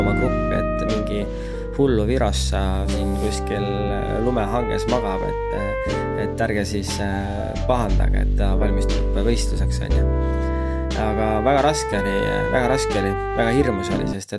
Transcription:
Already playing: upright bass G1, grand piano A#2 F3 D#4 G4, flugelhorn F5
0.26 flugelhorn D#5
0.87 grand piano C#5, brush sweep, snare, hi-hat pedal
1.21 grand piano B4
1.53 grand piano A#4
1.87 upright bass C2, brush sweep
2.82 grand piano G3 D4
2.88 grand piano G4, flugelhorn G4, brush sweep, snare, hi-hat pedal
2.93 grand piano C5
3.55 upright bass B1
3.87 upright bass G1, brush sweep
4.58 flugelhorn A4
4.88 brush sweep, snare, hi-hat pedal
4.92 flugelhorn A#4
5.58 flugelhorn C5
5.86 upright bass E1, grand piano A3 D4 G4, brush sweep, snare
5.91 flugelhorn A4, grand piano C5
6.87 grand piano A5, brush sweep, snare, hi-hat pedal
7.12 grand piano G5
7.38 grand piano E5
7.55 upright bass F1, snare
7.61 grand piano D5
7.88 upright bass G1, brush sweep, snare
8.51 grand piano A3 D4
8.58 grand piano G4 B4
8.89 brush sweep, snare, hi-hat pedal
9.57 upright bass B1
9.89 upright bass C2, grand piano A3 D4 G4 B4, brush sweep, snare
9.96 flugelhorn E4
10.90 flugelhorn G4, brush sweep, snare, hi-hat pedal
11.57 snare
11.62 flugelhorn A4
11.90 upright bass G1, flugelhorn B4, brush sweep
12.61 flugelhorn A4
12.90 flugelhorn G4, brush sweep, snare, hi-hat pedal
13.58 upright bass D#2, flugelhorn F4
13.90 upright bass E1, grand piano D3 G3 C4 E4, brush sweep, snare
13.95 flugelhorn D4

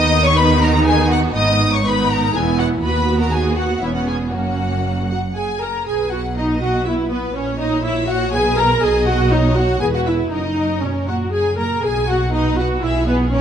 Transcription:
Already playing: double bass section D#2, cello section D#3, viola section B3 D#4, violin section D#5 D#6
0.24 violin section C#5 C#6
0.36 viola section B3 D#4, violin section B4 B5
0.62 violin section A#4 A#5
0.86 violin section G#4 G#5
1.10 violin section F#4 F#5
1.35 double bass section G#1, cello section G#2, viola section B3 D#4, violin section D#5 D#6
1.72 violin section C#5 C#6
1.84 viola section B3 D#4, violin section B4 B5
2.10 violin section A#4 A#5
2.33 double bass section E1, cello section E2, viola section B3 E4, violin section G#4 G#5
2.58 violin section F#4 F#5
2.83 double bass section D#2, cello section D#2, viola section B3 F#4, violin section B4 B5
3.20 violin section A#4 A#5
3.32 violin section G#4 G#5
3.57 violin section F#4 F#5
3.82 double bass section E1, cello section E2, viola section B3 C#4, violin section E4 E5
3.95 violin section F#4 F#5
4.07 violin section G#4 G#5
4.34 double bass section F#1, cello section F#2, viola section A#3 C#4, violin section F#4 F#5
5.10 viola section F#4, violin section F#5
5.36 viola section G#4, violin section G#5
5.62 viola section A#4, violin section A#5
5.87 double bass section B1, cello section B2, viola section G#4, violin section B4 G#5
6.11 viola section F#4, violin section F#5
6.37 viola section D#4, violin section D#5
6.62 viola section F#4, violin section F#5
6.86 viola section E4, violin section B4 E5
7.11 viola section B3, violin section B4
7.36 double bass section A#1, cello section A#2, viola section C#4, violin section C#5
7.60 viola section D#4, violin section D#5
7.85 viola section E4, violin section C#5 E5
8.09 viola section F#4, violin section F#5
8.33 double bass section B1, cello section B2, viola section G#4, violin section B4 G#5
8.57 viola section A#4, violin section A#5
8.82 double bass section B1, cello section B2, viola section G#4, violin section D#5 G#5
9.06 viola section F#4, violin section F#5
9.31 viola section D#4, violin section C#5 D#5
9.56 viola section F#4, violin section F#5
9.81 double bass section E1, cello section E2, viola section G#4, violin section B4 G#5
9.94 viola section F#4, violin section F#5
10.06 viola section E4, violin section E5
10.32 double bass section F#1, cello section F#2, viola section D#4, violin section A#4 D#5
10.82 cello section B2, viola section C#4, violin section C#5
11.08 cello section A#2, viola section F#4, violin section F#5
11.33 cello section F#2, viola section G#4, violin section G#5
11.58 cello section A#2, viola section A#4, violin section A#5
11.84 double bass section B1, cello section B2, viola section G#4, violin section G#5
12.09 viola section F#4, violin section F#5
12.33 viola section D#4, violin section B4 D#5
12.59 viola section F#4, violin section F#5
12.83 double bass section B1, cello section B2, viola section E4, violin section G#4 E5
13.07 viola section B3, violin section B4
13.32 double bass section A#1, cello section A#2, viola section C#4, violin section A#4 C#5

